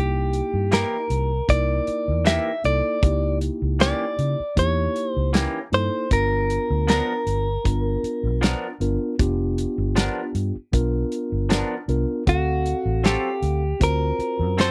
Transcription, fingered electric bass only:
0.00 0.40 C2 medium
0.54 0.83 G2 medium
1.10 1.40 C2 medium
1.49 1.78 C2 medium
1.88 muted fingered electric bass stroke soft
2.08 2.38 E2 medium
2.64 2.80 C2 medium
3.03 3.48 C#2 medium
3.62 3.92 C#2 medium
4.19 4.34 C#3 medium
4.40 muted fingered electric bass stroke soft
4.57 4.86 E2 loud
5.16 5.46 C#2 medium
5.72 5.88 G2 medium
6.11 6.57 G1 medium
6.70 7.00 D2 medium
7.26 7.56 G1 medium
7.65 7.95 G1 medium
8.03 muted fingered electric bass stroke soft
8.23 8.53 B1 medium
8.80 8.96 G1 medium
9.20 9.65 F1 medium
9.78 10.08 G1 medium
10.35 10.50 G2 medium
10.56 muted fingered electric bass stroke soft
10.73 11.03 B1 medium
11.32 11.62 G1 medium
11.88 12.04 C2 medium
12.27 12.73 D2 medium
12.86 13.15 A1 medium
13.42 13.72 D2 medium
13.81 14.11 D2 loud
14.19 muted fingered electric bass stroke soft
14.39 14.69 F#2 medium

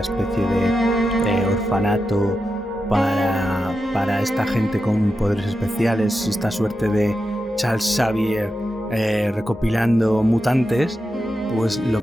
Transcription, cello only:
0.05 2.48 A#3 loud
2.94 3.36 C#4 loud
3.34 5.00 C4 medium
4.98 6.22 A#3 medium
6.21 6.60 F#3 medium
6.60 7.40 G#3 medium
7.44 9.05 G#3 medium
9.91 11.15 A#3 medium
11.13 11.59 C4 medium
11.57 12.00 D#4 medium

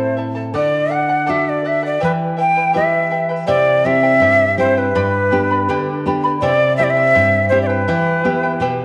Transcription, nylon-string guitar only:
0.00 0.50 A2 medium
0.00 0.51 C4 soft
0.00 0.52 E4 soft
0.00 0.52 A4 medium
0.54 1.97 D3 medium
1.29 2.00 D4 soft
1.29 2.00 F#4 soft
1.29 2.00 A4 medium
2.03 3.45 E3 medium
2.75 3.46 E4 soft
2.75 3.47 G4 soft
2.75 3.47 B4 medium
3.48 4.20 C3 medium
3.85 4.44 C4 soft
3.85 4.44 E4 soft
3.85 4.44 G4 medium
4.20 4.92 G2 medium
4.57 4.87 C4 medium
4.57 4.87 E4 soft
4.57 4.88 G4 medium
4.95 5.66 G2 medium
5.32 5.90 B3 soft
5.32 5.91 D4 soft
5.32 5.91 G4 medium
5.69 6.40 D3 medium
6.06 6.35 B3 soft
6.06 6.35 D4 soft
6.06 6.36 G4 medium
6.42 7.13 C3 medium
6.79 7.38 C4 soft
6.79 7.38 E4 soft
6.79 7.38 G4 soft
7.15 7.86 G2 medium
7.51 7.81 C4 soft
7.51 7.81 E4 soft
7.51 7.81 G4 medium
7.89 8.60 E3 medium
8.25 8.83 B3 soft
8.25 8.83 E4 soft
8.25 8.84 G4 medium
8.60 8.84 B2 medium

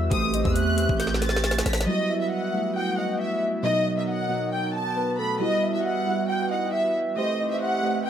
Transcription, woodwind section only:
0.00 1.85 E3 medium
0.11 1.86 A3 medium
0.11 1.86 C4 medium
0.11 1.86 G4 medium
1.88 3.63 E3 medium
1.88 7.13 B3 medium
1.88 3.63 F#4 medium
3.64 5.24 D#3 medium
3.64 5.24 F#3 medium
3.64 7.14 F#4 medium
5.41 7.16 E3 medium
5.41 7.16 G3 medium
7.17 8.09 E3 medium
7.17 8.09 A3 medium
7.17 8.09 C4 medium
7.17 8.09 G4 medium

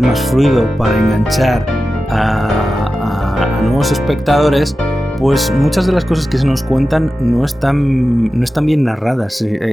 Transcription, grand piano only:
0.03 0.67 C3 medium
0.03 0.30 D4 loud
0.03 0.30 E4 medium
0.03 0.30 A4 medium
0.03 0.30 A#4 medium
0.03 0.30 C5 medium
0.44 0.71 D4 medium
0.44 0.71 E4 medium
0.44 0.71 A4 medium
0.44 0.71 A#4 medium
0.44 0.71 C5 medium
0.84 1.12 D#4 medium
0.84 1.12 F4 medium
0.84 1.12 G4 medium
0.84 1.12 A#4 medium
0.84 1.12 C5 loud
1.12 1.25 A#5 medium
1.25 1.53 D#4 medium
1.25 1.53 F4 medium
1.25 1.53 G4 medium
1.25 1.53 A#4 medium
1.25 1.51 D#5 medium
1.25 1.51 G5 medium
1.53 1.66 D#5 medium
1.67 1.94 A#3 medium
1.67 1.94 D4 medium
1.67 1.94 F4 medium
1.67 1.94 A#4 medium
1.67 1.94 D5 loud
1.94 2.08 A4 medium
1.94 2.07 F5 medium
2.08 2.34 A#4 medium
2.08 2.34 G5 medium
2.35 2.48 A4 medium
2.35 2.75 F5 medium
2.49 2.77 D#4 medium
2.49 2.77 F4 medium
2.49 2.77 G4 medium
2.49 2.77 A4 medium
2.49 2.77 D5 loud
2.77 2.91 C5 medium
2.77 2.91 A5 medium
2.92 3.20 A4 medium
2.92 3.19 F5 medium
3.21 3.35 F4 medium
3.21 3.63 D5 medium
3.36 4.09 A#2 medium
3.36 3.66 D4 medium
3.36 3.66 F4 medium
3.36 3.66 A4 medium
3.36 3.66 A#4 medium
3.36 3.66 C5 medium
3.81 4.12 D4 medium
3.81 4.12 F4 medium
3.81 4.12 A4 medium
3.81 4.12 A#4 medium
3.81 4.12 C5 loud
4.28 4.61 D4 medium
4.28 4.61 F4 medium
4.28 4.61 A4 medium
4.28 4.61 A#4 medium
4.28 4.61 D5 loud
4.79 5.13 D4 medium
4.79 5.13 F4 medium
4.79 5.13 A4 medium
4.79 5.13 A#4 medium
4.79 5.13 D5 loud
5.30 8.69 A#1 medium
5.30 8.67 D4 medium
5.30 8.68 A4 medium
5.30 8.70 A#4 medium
5.30 8.71 C5 loud

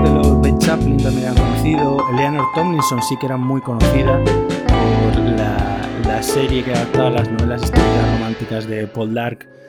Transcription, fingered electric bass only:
0.00 0.14 D2 medium
0.22 0.51 D2 loud
0.80 1.10 A1 medium
1.37 1.67 A1 loud
3.80 3.98 A#1 loud
4.04 4.37 G#1 medium
4.69 7.62 A1 medium
7.75 8.14 A1 medium

